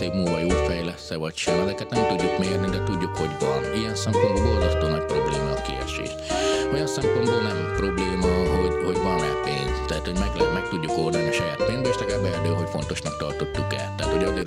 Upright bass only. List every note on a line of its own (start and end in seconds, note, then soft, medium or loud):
0.02 0.48 C#2 medium
0.50 0.68 D2 loud
1.46 1.65 D2 medium
1.95 2.13 D2 medium
2.19 2.37 D2 medium
2.44 2.67 G1 medium
2.68 2.91 G1 medium
3.16 3.85 D2 medium
3.88 4.34 G2 medium
4.37 4.60 D#2 medium
4.61 4.84 D#2 medium
5.09 5.78 A#1 medium
5.81 6.27 D2 medium
6.30 6.52 C2 medium
6.53 6.77 C2 medium
7.02 7.71 G2 medium
7.74 8.20 C2 medium
8.23 8.46 D2 loud
8.46 8.70 D2 medium
8.94 9.64 A1 medium
9.67 10.13 C2 medium
10.15 10.38 A#1 loud
10.39 10.63 A#1 medium
10.87 11.57 F2 medium
11.60 12.07 G#1 medium
12.09 12.32 G1 loud
12.33 12.56 G1 medium
12.81 13.50 D2 medium
13.54 14.00 G2 medium
14.02 14.26 C2 loud
14.27 14.42 C2 medium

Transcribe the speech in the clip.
év múlva jó fej lesz vagy sem, ezeket nem tudjuk mérni, de tudjuk, hogy van. Ilyen szempontból borzasztó nagy probléma a kiesés. Olyan szempontból nem probléma, hogy, hogy van rá pénz. Tehát, hogy meg, lehet, meg tudjuk oldani a saját pénzből, és legalább eldő, hogy fontosnak tartottuk el. Tehát, hogy azért